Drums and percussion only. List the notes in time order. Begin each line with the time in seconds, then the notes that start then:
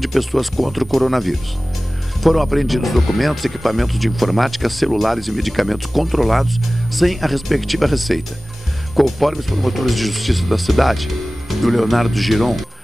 0.12 closed hi-hat
0.39 open hi-hat
0.53 kick, open hi-hat
0.94 closed hi-hat
1.21 open hi-hat
1.34 kick, open hi-hat
1.75 closed hi-hat
2.02 open hi-hat
2.15 kick, open hi-hat
2.70 mid tom
2.83 snare
2.96 kick, crash
3.37 closed hi-hat
3.65 open hi-hat
3.78 kick, open hi-hat
4.19 closed hi-hat
4.47 open hi-hat
4.60 kick, open hi-hat
5.01 closed hi-hat
5.29 open hi-hat
5.42 kick, open hi-hat
5.82 closed hi-hat
6.09 open hi-hat
6.23 kick, open hi-hat
6.63 closed hi-hat
6.91 open hi-hat
7.04 kick, open hi-hat
7.45 closed hi-hat
7.73 open hi-hat
7.86 kick, open hi-hat
8.26 closed hi-hat
8.53 open hi-hat
8.67 kick, open hi-hat
9.07 closed hi-hat
9.35 open hi-hat
9.48 kick, ride
9.62 snare
9.75 snare
9.88 kick, hi-hat pedal, ride
10.16 ride
10.29 kick
10.69 kick, hi-hat pedal, ride
10.96 ride
11.10 kick, ride
11.50 kick, hi-hat pedal, ride
11.90 kick, ride
12.31 kick, hi-hat pedal, ride
12.58 ride